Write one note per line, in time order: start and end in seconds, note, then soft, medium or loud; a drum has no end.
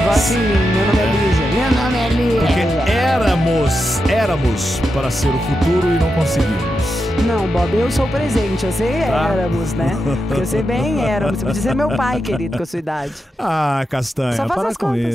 0.00 0.25 A1 medium
0.00 0.15 A2 loud
0.00 0.14 E3 medium
0.00 0.16 A3 medium
0.00 0.16 C#4 loud
0.00 0.16 E4 loud
0.00 2.07 A4 medium
0.00 0.14 E5 loud
0.00 2.07 E5 medium
0.00 2.07 A5 medium
0.00 2.07 C#6 medium
0.15 0.34 A2 medium
0.15 0.33 E3 loud
0.15 0.34 A3 loud
0.15 0.34 C#4 loud
0.15 0.35 E4 loud
0.15 0.36 F#5 loud
0.15 kick loud
0.15 snare loud
0.26 0.45 A1 loud
0.34 0.53 A2 medium
0.34 0.52 E3 medium
0.34 0.53 A3 medium
0.34 0.53 C#4 loud
0.34 0.55 E4 loud
0.34 0.54 G#5 loud
0.34 open hi-hat loud
0.46 0.54 G#1 loud
0.54 0.83 A1 loud
0.54 0.73 A2 loud
0.54 0.72 E3 loud
0.54 0.73 A3 loud
0.54 0.73 C#4 loud
0.54 0.75 E4 loud
0.54 1.87 A5 loud
0.54 kick loud
0.73 0.93 A2 medium
0.73 0.91 E3 medium
0.73 0.91 A3 loud
0.73 0.92 C#4 loud
0.73 0.95 E4 medium
0.73 open hi-hat medium
0.84 0.94 A2 loud
0.92 1.12 A2 medium
0.92 1.11 E3 loud
0.92 1.11 A3 loud
0.92 1.12 C#4 loud
0.92 1.13 E4 loud
0.92 kick loud
0.92 snare loud
1.04 1.32 C#2 loud
1.12 1.31 A2 loud
1.12 1.30 E3 medium
1.12 1.31 A3 loud
1.12 1.31 C#4 medium
1.12 1.32 E4 loud
1.12 open hi-hat medium
1.31 1.51 A1 loud
1.31 1.50 A2 medium
1.31 1.49 E3 loud
1.31 1.50 A3 loud
1.31 1.51 C#4 loud
1.31 1.52 E4 loud
1.31 kick loud
1.51 1.70 G#1 medium
1.51 1.69 A2 medium
1.51 1.69 E3 medium
1.51 1.69 A3 medium
1.51 1.70 C#4 loud
1.51 1.71 E4 medium
1.51 open hi-hat medium
1.70 1.89 A1 medium
1.70 1.89 A2 loud
1.70 1.88 E3 medium
1.70 1.89 A3 loud
1.70 1.89 C#4 loud
1.70 1.91 E4 loud
1.70 kick loud
1.70 snare loud
1.89 2.09 B1 medium
1.89 2.09 A2 medium
1.89 2.08 E3 medium
1.89 2.09 A3 medium
1.89 2.09 C#4 loud
1.89 2.10 E4 loud
1.89 open hi-hat medium
2.09 2.38 B1 medium
2.09 2.28 F#3 medium
2.09 2.29 B3 medium
2.09 2.29 D4 loud
2.09 kick loud
2.09 closed hi-hat medium
2.28 2.48 F#3 medium
2.28 2.49 B3 medium
2.28 2.49 D4 medium
2.28 closed hi-hat medium
2.38 2.68 F#2 medium
2.38 2.49 E5 medium
2.48 2.67 F#3 medium
2.48 2.68 B3 medium
2.48 2.68 D4 medium
2.48 2.63 G5 medium
2.48 kick loud
2.48 snare loud
2.48 closed hi-hat medium
2.64 2.86 F#3 medium
2.64 2.75 E5 medium
2.68 2.87 B1 medium
2.68 2.86 B3 medium
2.68 2.87 D4 medium
2.68 closed hi-hat medium
2.77 2.88 E5 medium
2.77 snare soft
2.87 3.16 F#2 medium
2.87 3.06 F#3 medium
2.87 3.06 B3 medium
2.87 3.07 D4 loud
2.87 3.01 G5 medium
2.87 kick loud
2.87 closed hi-hat medium
3.03 3.25 F#3 medium
3.03 3.15 E5 medium
3.07 3.26 B3 medium
3.07 3.26 D4 medium
3.07 closed hi-hat medium
3.16 3.48 B1 medium
3.16 3.28 E5 medium
3.26 3.44 F#3 medium
3.26 3.45 B3 medium
3.26 3.45 D4 medium
3.26 3.41 G5 medium
3.26 kick loud
3.26 snare loud
3.26 closed hi-hat medium
3.42 3.64 F#3 medium
3.42 3.54 E5 medium
3.46 3.66 A1 medium
3.46 3.65 B3 medium
3.46 3.65 D4 medium
3.46 closed hi-hat medium
3.56 3.67 E5 medium
3.66 3.94 B1 medium
3.66 3.84 F#3 loud
3.66 3.85 B3 medium
3.66 3.85 D4 medium
3.66 3.79 G5 medium
3.66 kick loud
3.66 closed hi-hat medium
3.81 3.93 E5 medium
3.85 4.03 F#3 medium
3.85 4.04 B3 medium
3.85 4.04 D4 medium
3.85 closed hi-hat medium
3.95 4.24 F#2 medium
3.95 4.32 A4 loud
4.04 4.24 F#3 medium
4.04 4.24 B3 medium
4.04 4.25 D4 medium
4.04 kick loud
4.04 snare loud
4.04 closed hi-hat medium
4.25 4.44 B1 medium
4.25 4.43 F#3 medium
4.25 4.43 B3 medium
4.25 4.44 D4 medium
4.25 closed hi-hat medium
4.44 4.72 F#2 medium
4.44 4.62 F#3 medium
4.44 4.63 B3 medium
4.44 4.63 D4 loud
4.44 kick medium
4.44 closed hi-hat medium
4.63 4.82 F#3 medium
4.63 4.83 B3 medium
4.63 4.84 D4 medium
4.63 closed hi-hat medium
4.74 5.03 B1 medium
4.83 5.02 F#3 medium
4.83 5.03 B3 medium
4.83 5.03 D4 medium
4.83 kick loud
4.83 snare loud
4.83 closed hi-hat medium
5.03 5.21 A1 medium
5.03 5.22 F#3 medium
5.03 5.22 B3 medium
5.03 5.22 D4 medium
5.03 closed hi-hat medium
5.22 5.50 A1 medium
5.22 5.42 E3 medium
5.22 5.42 A3 loud
5.22 5.43 C#4 medium
5.22 5.43 A5 medium
5.22 kick loud
5.22 closed hi-hat medium
5.42 5.61 E3 medium
5.42 5.62 A3 medium
5.42 5.62 C#4 medium
5.42 5.62 F#5 medium
5.42 closed hi-hat medium
5.52 5.80 E2 medium
5.61 5.80 E3 medium
5.61 5.80 A3 medium
5.61 5.81 C#4 medium
5.61 5.82 E5 medium
5.61 kick loud
5.61 snare loud
5.61 closed hi-hat medium
5.80 6.00 A1 medium
5.80 6.00 E3 medium
5.80 6.01 A3 medium
5.80 6.01 C#4 medium
5.80 6.01 F#5 medium
5.80 closed hi-hat medium
6.00 6.29 E2 medium
6.00 6.19 E3 medium
6.00 6.20 A3 loud
6.00 6.20 C#4 medium
6.00 6.20 E5 loud
6.00 kick loud
6.00 closed hi-hat medium
6.19 6.40 E3 medium
6.19 6.40 A3 medium
6.19 6.41 C#4 medium
6.19 6.40 C#5 medium
6.19 closed hi-hat medium
6.30 6.61 A1 medium
6.40 6.58 E3 medium
6.40 6.59 A3 medium
6.40 6.59 C#4 medium
6.40 6.60 B4 medium
6.40 kick loud
6.40 snare loud
6.40 closed hi-hat medium
6.59 6.78 G#1 medium
6.59 6.78 E3 medium
6.59 6.78 A3 medium
6.59 6.79 C#4 medium
6.59 6.80 C#5 medium
6.59 closed hi-hat medium
6.79 7.07 A1 medium
6.79 6.97 E3 medium
6.79 6.97 A3 medium
6.79 6.98 C#4 medium
6.79 6.99 B4 medium
6.79 kick medium
6.79 closed hi-hat medium
6.98 7.17 E3 medium
6.98 7.18 A3 medium
6.98 7.18 C#4 medium
6.98 7.37 A4 loud
6.98 closed hi-hat medium
7.09 7.36 E2 medium
7.18 7.37 E3 medium
7.18 7.37 A3 medium
7.18 7.38 C#4 medium
7.18 kick medium
7.18 snare loud
7.18 closed hi-hat medium
7.38 7.57 A1 medium
7.38 7.56 E3 medium
7.38 7.57 A3 medium
7.38 7.57 C#4 medium
7.38 closed hi-hat medium
7.57 7.85 E2 medium
7.57 7.76 E3 medium
7.57 7.77 A3 medium
7.57 7.77 C#4 medium
7.57 kick medium
7.57 snare soft
7.77 7.95 E3 medium
7.77 7.96 A3 medium
7.77 7.96 C#4 medium
7.77 high tom soft
7.87 8.18 A1 medium
7.96 8.16 E3 medium
7.96 8.16 A3 medium
7.96 8.16 C#4 medium
7.96 kick loud
7.96 mid tom medium
8.16 8.35 G#1 medium
8.16 8.33 E3 medium
8.16 8.35 A3 medium
8.16 8.35 C#4 medium
8.16 floor tom medium
8.35 12.48 A1 medium
8.35 12.51 E3 medium
8.35 12.53 A3 medium
8.35 12.54 C#4 medium
8.35 kick medium
8.35 snare medium
8.35 open hi-hat medium
8.39 12.55 A4 medium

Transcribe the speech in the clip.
Vote em mim. Meu nome é, É. Lígia. Meu nome é Lígia. Porque éramos, éramos para ser o futuro e não conseguimos. Não, Bob, eu sou o presente. Eu sei Tá. éramos, né? Porque eu sei bem éramos. Você podia ser meu pai, querido, com a sua idade. Ah, Castanha, Só faz para as com contas.